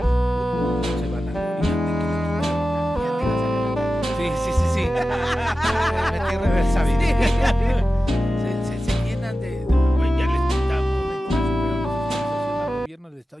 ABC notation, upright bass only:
X:1
M:4/4
L:1/8
Q:"Swing" 1/4=75
K:Am
V:1 name="Upright bass" clef=bass
B,,,3 z E,,3 z | A,,,3 E,, E,,,4 | F,,,4 _B,,,2 B,,,2 | C,,3 z A,,,4 |]